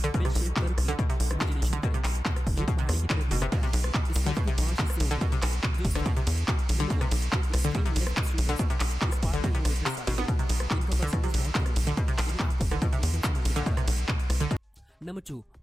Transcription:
Already playing: B1
0.04 D3, closed hi-hat
0.14 B2, kick, closed hi-hat
0.25 C3, cross-stick, closed hi-hat
0.35 B1, open hi-hat
0.46 closed hi-hat
0.56 B2, kick, clap
0.67 closed hi-hat
0.78 C2, cross-stick, open hi-hat
0.88 D3, closed hi-hat
0.99 B2, kick, closed hi-hat
1.09 C3, closed hi-hat
1.20 B1, open hi-hat
1.31 cross-stick, closed hi-hat
1.41 B2, kick, clap, closed hi-hat
1.52 closed hi-hat
1.62 B1, open hi-hat
1.73 D3, closed hi-hat
1.83 B2, kick, cross-stick, closed hi-hat
1.94 C3, closed hi-hat
2.04 B1, clap, open hi-hat
2.15 closed hi-hat
2.25 B2, kick, clap
2.36 cross-stick, closed hi-hat
2.47 F#1, kick, open hi-hat
2.57 D3, closed hi-hat
2.68 B2, kick, closed hi-hat
2.79 C3, closed hi-hat
2.89 E2, cross-stick, open hi-hat
3.00 closed hi-hat
3.10 A2, kick, clap, closed hi-hat
3.21 closed hi-hat
3.31 F#1 B2, open hi-hat
3.42 C3, cross-stick, closed hi-hat
3.52 B2, kick, closed hi-hat, ride
3.63 C3, closed hi-hat
3.73 B1, open hi-hat, ride
3.84 cross-stick, closed hi-hat
3.94 B2, kick, clap, ride
4.05 closed hi-hat
4.15 C2, open hi-hat, ride
4.26 D3, closed hi-hat
4.37 B2, kick, cross-stick, closed hi-hat, ride
4.47 C3, closed hi-hat
4.58 B1, open hi-hat, ride
4.69 closed hi-hat
4.79 B2, kick, clap, closed hi-hat, ride
4.90 cross-stick, closed hi-hat
5.00 B1, open hi-hat, ride
5.11 D3, closed hi-hat
5.21 B2, kick, closed hi-hat, ride
5.32 C3, closed hi-hat
5.42 B1, cross-stick, clap, open hi-hat, ride
5.53 closed hi-hat
5.63 B2, kick, clap, ride
5.74 closed hi-hat
5.85 F#1, kick, open hi-hat, ride
5.95 D3, cross-stick, closed hi-hat
6.06 B2, kick, closed hi-hat, ride
6.17 C3, closed hi-hat
6.27 E2, open hi-hat, ride
6.38 closed hi-hat
6.48 B2, kick, cross-stick, clap, closed hi-hat, ride
6.59 closed hi-hat
6.69 B1, open hi-hat, ride
6.80 D3, closed hi-hat
6.90 B2, kick, closed hi-hat, ride
7.01 C3, cross-stick, closed hi-hat
7.11 B1, open hi-hat, ride
7.22 closed hi-hat
7.33 B2, kick, clap, ride
7.43 closed hi-hat
7.54 C2, cross-stick, open hi-hat, ride
7.64 D3, closed hi-hat
7.75 B2, kick, closed hi-hat, ride
7.86 C3, closed hi-hat
7.96 B1, open hi-hat, ride
8.07 cross-stick, closed hi-hat
8.17 B2, kick, clap, closed hi-hat, ride
8.28 closed hi-hat
8.38 B1, open hi-hat, ride
8.49 D3, closed hi-hat
8.59 B2, kick, cross-stick, closed hi-hat, ride
8.70 C3, closed hi-hat
8.80 B1, clap, open hi-hat, ride
8.91 closed hi-hat
9.02 B2, kick, clap, closed hi-hat, ride
9.12 cross-stick, closed hi-hat
9.23 F#1, kick, open hi-hat, ride
9.33 D3, closed hi-hat
9.44 B2, kick, closed hi-hat, ride
9.54 C3, closed hi-hat
9.65 B1, cross-stick, open hi-hat, ride
9.76 closed hi-hat
9.86 C3, clap, closed hi-hat, ride
9.97 closed hi-hat
10.07 A1 B2, snare, open hi-hat, ride
10.18 B3, snare, closed hi-hat
10.28 B2, kick, closed hi-hat, ride
10.39 C3, closed hi-hat
10.49 B1, open hi-hat, ride
10.60 cross-stick, closed hi-hat
10.71 B2, kick, clap, ride
10.81 closed hi-hat
10.92 C2, open hi-hat, ride
11.02 D3, closed hi-hat
11.13 B2, kick, cross-stick, closed hi-hat, ride
11.23 C3, closed hi-hat
11.34 B1, open hi-hat, ride
11.45 closed hi-hat
11.55 B2, kick, clap, closed hi-hat, ride
11.66 cross-stick, closed hi-hat
11.76 B1, open hi-hat, ride
11.87 D3, closed hi-hat
11.97 B2, kick, closed hi-hat, ride
12.08 C3, closed hi-hat
12.18 B1, cross-stick, clap, open hi-hat, ride
12.29 closed hi-hat
12.39 B2, kick, clap, ride
12.50 closed hi-hat
12.61 F#1, kick, open hi-hat, ride
12.71 D3, cross-stick, closed hi-hat
12.82 B2, kick, closed hi-hat, ride
12.93 C3, closed hi-hat
13.03 E2, open hi-hat, ride
13.14 closed hi-hat
13.24 B2, kick, cross-stick, clap, closed hi-hat, ride
13.35 closed hi-hat
13.45 B1, open hi-hat, ride
13.56 D3, closed hi-hat
13.66 B2, kick, closed hi-hat, ride
13.77 C3, cross-stick, closed hi-hat
13.87 B1, open hi-hat, ride
13.98 closed hi-hat
14.09 B2, kick, clap, ride
14.19 closed hi-hat
14.30 C2, cross-stick, open hi-hat, ride
14.40 D3, closed hi-hat
14.51 B2, kick, closed hi-hat, ride

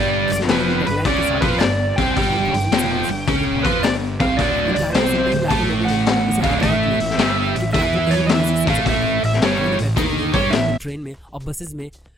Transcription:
Already playing: G1 G2 G3 D5
0.30 G1 G2 D5, open hi-hat
0.40 snare
0.49 F1 F2 F3 B4, snare, open hi-hat
0.68 snare
0.86 G1 G2 B4, open hi-hat
1.05 C#2 C#3 C#4 D5, kick, open hi-hat
1.41 F2 F3 F4 B4, kick, open hi-hat
1.58 G1 G2 D5, snare, open hi-hat
1.96 C2 C3 C4 G5, kick, open hi-hat
2.14 G1 G2 G3 G5, kick, open hi-hat
2.53 G1 G2, open hi-hat
2.72 F1 F2 F3, snare, open hi-hat
3.09 G1 G2, open hi-hat
3.27 C#2 C#3 C#4, kick, open hi-hat
3.64 F2 F3 F4 B4, kick, open hi-hat
3.83 G1 G2 D5, snare, open hi-hat
4.20 C2 C3 C4 F5, kick, open hi-hat
4.37 D1 D2 D3 D5, kick, open hi-hat
4.74 D1 D2 D5, open hi-hat
4.93 C2 C3 C4 C5, snare, open hi-hat
5.13 snare
5.31 D1 D2, open hi-hat
5.48 A1 A2 A3 A5, kick, open hi-hat
5.85 F#5, open hi-hat
6.06 snare, open hi-hat
6.42 D1 D2 D3 F5, kick, open hi-hat
6.61 A1 A2 A3 E5, kick, open hi-hat
6.99 A1 A2, open hi-hat
7.10 snare
7.18 G1 G2 G3, snare, open hi-hat
7.55 A1 A2, open hi-hat
7.73 E2 E3 E4 E5, kick, open hi-hat
8.10 C#5, open hi-hat
8.26 D#5, snare, open hi-hat
8.32 E5
8.66 A1 A2 A3 F5, kick, open hi-hat
8.85 A1 A2 A3, kick, open hi-hat
8.89 E5
9.23 A1 A2 E5, open hi-hat
9.33 snare
9.41 G1 G2 G3 C#5, snare, open hi-hat
9.78 A1 A2, open hi-hat
9.96 D#2 D#3 D#4, kick, open hi-hat
10.33 G2 G3 G4 C#5, kick, open hi-hat
10.51 A1 A2 E5, snare, open hi-hat

